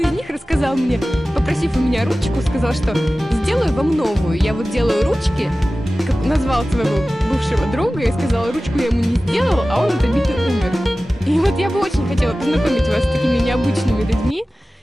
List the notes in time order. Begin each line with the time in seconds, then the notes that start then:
Already playing: G#4 D5 G5 C6
0.03 A#1 G#3 A#3 D4 F4, kick, snare, low conga
0.51 D#2 F3 A#3 D4 D#4 G4, kick, ride
0.66 snare
0.77 muted fretless electric bass stroke, hi-hat pedal, ride
0.89 A#1, snare, high conga
1.02 A#4, snare, ride
1.13 D#2, kick
1.25 G4, hi-hat pedal, ride, high conga, low conga
1.37 D#2, kick, high conga
1.50 D#3, ride
1.62 D2, high conga
1.73 A#1 F3 A#3 D4 D#4 A#4, kick, hi-hat pedal, ride
1.98 G2, ride
2.10 snare
2.21 A#1 F3 A#3 D4 D#4 G4, kick, hi-hat pedal, ride, low conga
2.33 snare, ride, high conga
2.44 F3 A#3 D4 D#4 F4, kick, ride
2.58 D2
2.71 hi-hat pedal, ride
2.82 kick, ride, high conga
2.94 D#3 A#4, snare, ride
3.07 kick
3.18 G4, hi-hat pedal, ride, high conga, low conga
3.31 muted fretless electric bass stroke, kick, snare, ride, high conga
3.43 D#2, ride
3.55 snare, high conga
3.66 F3 A#3 D4 D#4 G4, kick, hi-hat pedal, ride
3.92 ride
4.04 muted fretless electric bass stroke, snare
4.14 D#2 F3 A#3 D4 D#4 G4, kick, hi-hat pedal, ride, low conga
4.28 high conga
4.39 D2 F#3 C#4 D4 E4 A4, kick, ride
4.64 muted fretless electric bass stroke, hi-hat pedal, ride
4.76 A1, high conga
4.89 C#5, snare, ride
5.02 D2, kick
5.13 A4, hi-hat pedal, ride, high conga, low conga
5.25 D2, kick, snare, high conga
5.38 D3, ride
5.49 C#2, snare, high conga
5.61 A1 F#3 C#4 D4 E4 A4, kick, hi-hat pedal, ride
5.86 F#2, ride
5.99 snare
6.10 A1 F#3 C#4 D4 E4 F#4, kick, hi-hat pedal, ride, low conga
6.22 snare, ride, high conga
6.34 F#3 C#4 D4 E4 A4, kick, ride
6.47 C#2
6.60 hi-hat pedal, ride
6.72 kick, snare, ride, high conga
6.83 D3 C#5, snare, ride
6.97 kick
7.08 A4, hi-hat pedal, ride, high conga, low conga
7.20 muted fretless electric bass stroke, kick, snare, ride, high conga
7.32 D2, ride
7.45 snare, high conga, low conga
7.55 F#3 C#4 D4 E4 G#4, kick, hi-hat pedal, ride
7.82 high tom
7.94 muted fretless electric bass stroke, mid tom
8.04 F#2 F#3 A#3 C#4 F4 G#4, kick, hi-hat pedal, low conga
8.18 snare, high conga
8.29 F#2 G#3 F4 A#4, kick, ride, crash
8.43 snare
8.54 muted fretless electric bass stroke, hi-hat pedal, ride
8.66 C#2, high conga
8.78 snare, ride
8.91 F#2, kick
9.02 hi-hat pedal, ride, high conga, low conga
9.15 F#2, kick, high conga
9.27 F#3 A#4, ride
9.39 F2 C5, snare, high conga
9.51 C#2 F#3 A#3 C#4 F4 A#4 C#5, kick, hi-hat pedal, ride
9.64 D5
9.76 A#2 D#5, ride
9.89 F#4, snare
9.99 C#2 F#3 A#3 C#4 F4 A#4, kick, hi-hat pedal, ride, low conga
10.12 C#5, ride, high conga
10.23 F#3 A#3 C#4 F4 A#4 C5, kick, ride
10.37 F2 A#4, snare
10.48 G#4, hi-hat pedal, ride
10.61 F#4, kick, ride, high conga
10.73 F#3 F4, snare, ride
10.85 A#4, kick
10.97 hi-hat pedal, ride, high conga, low conga
11.10 muted fretless electric bass stroke, kick, ride
11.20 F#2, ride
11.34 snare, high conga
11.45 F#3 A#3 C#4 F4 A#4, kick, hi-hat pedal, ride
11.69 ride
11.82 muted fretless electric bass stroke, snare
11.93 F#2 F#3 A#3 C#4 F4 G#4, kick, hi-hat pedal, ride, low conga
12.06 snare, high conga
12.17 D#2 F3 A#3 D4 D#4 G4 D5, kick, ride
12.32 F4
12.42 A#4, muted fretless electric bass stroke, hi-hat pedal, ride
12.54 A#1 D5, snare, high conga
12.66 C5, snare, ride
12.79 D#2, kick
12.91 hi-hat pedal, ride, high conga, low conga
13.03 D#2, kick, high conga
13.15 D#3, ride
13.27 D2, high conga
13.38 A#1 F3 A#3 D4 D#4 A#4, kick, hi-hat pedal, ride
13.64 G2, ride
13.77 snare
13.86 A#1 F3 A#3 D4 D#4 F4, kick, hi-hat pedal, ride, low conga
14.00 ride, high conga
14.11 F3 A#3 D4 D#4 F4, kick, ride
14.24 D2, snare